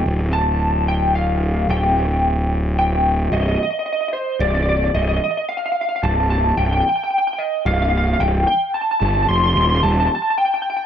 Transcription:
0.06 D1
0.33 A5
0.88 G5
1.15 F5
1.69 D1 G5
2.79 G5
3.32 C1 D#5
3.41 D#5
3.48 D#5
3.56 D#5
3.63 D#5
3.71 D#5
3.79 D#5
3.86 D#5
3.93 D#5
4.01 D#5
4.08 D#5
4.13 C5
4.40 C1 D5
4.48 D5
4.55 D5
4.62 D5
4.69 D5
4.76 D5
4.84 D5
4.94 C1 D#5
5.02 D#5
5.09 D#5
5.16 D#5
5.24 D#5
5.31 D#5
5.37 D#5
5.49 F5
5.57 F5
5.66 F5
5.72 F5
5.81 F5
5.89 F5
5.96 F5
6.03 C1 A5
6.30 A5
6.57 C1 G5
6.65 G5
6.73 G5
6.80 G5
6.89 G5
6.96 G5
7.04 G5
7.10 G5
7.18 G5
7.27 G5
7.33 G5
7.38 D#5
7.66 C1 F5
7.74 F5
7.82 F5
7.90 F5
7.97 F5
8.06 F5
8.13 F5
8.20 C1 G5
8.47 G5
8.74 A5
8.81 A5
8.91 A5
9.00 G1 A5
9.05 A5
9.14 A5
9.23 A5
9.29 F1 C6
9.36 C6
9.44 C6
9.53 D#1 C6
9.61 C6
9.69 C6
9.76 C6
9.83 D#1 A5
9.92 A5
10.00 A5
10.06 A5
10.15 A5
10.22 A5
10.30 A5
10.38 G5
10.45 G5
10.54 G5
10.62 G5
10.70 G5
10.77 G5

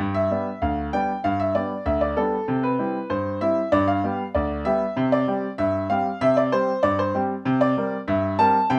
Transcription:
Already playing: G5
0.00 G2
0.14 E5
0.31 G3 B3 D4
0.62 D2 F5
0.93 G3 B3 D4 G5
1.24 G2 F5
1.40 E5
1.55 G3 B3 D4 D5
1.86 D2 E5
2.01 D5
2.17 G3 B3 D4 A4
2.48 C3
2.63 B4
2.79 G3 C4 E4
3.10 G2 C5
3.41 G3 C4 E4 E5
3.72 G2 D5
3.88 F5
4.04 G3 B3 G4
4.35 D2 D5
4.65 G3 B3 G4 E5
4.97 C3
5.12 D5
5.28 G3 C4 G4
5.58 G2 E5
5.90 G3 C4 G4 F5
6.21 C3 E5
6.37 D5
6.52 G3 C4 G4 C5
6.83 G2 D5
6.99 C5
7.14 G3 C4 G4
7.45 C3
7.61 D5
7.77 G3 C4 A#4
8.08 G2 E5
8.39 G3 C4 A#4 A5
8.70 C3 G5

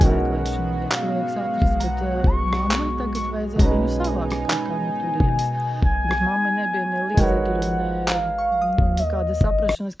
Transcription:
Already playing: B2 B3
0.00 B1 G#3 C#4 D#4 F#4 F#5, kick, closed hi-hat
0.05 F#4 A#4
0.46 closed hi-hat
0.91 F5, clap, closed hi-hat
1.62 B1, kick
1.80 F#5 A#5, closed hi-hat
2.24 B1 C#6, kick
2.53 cross-stick
2.71 clap, closed hi-hat
3.15 C#6, closed hi-hat
3.56 B1 B2 G#3 A#5, kick, closed hi-hat
3.60 C#4 D#4 G#5
3.65 B4
4.04 closed hi-hat
4.30 cross-stick, closed hi-hat
4.49 B5, clap, closed hi-hat
5.20 B2, kick
5.39 closed hi-hat
5.83 B1 G#5, kick
6.11 cross-stick
7.14 G#1 G#3 D#4 F#4, kick, closed hi-hat
7.19 A#4 B4 C#5 F#5
7.62 closed hi-hat
8.07 F5 A#5, clap, closed hi-hat
8.38 C#6
8.62 D#6
8.78 D#2, kick
8.97 D#5, closed hi-hat
9.41 G#1, kick
9.69 cross-stick

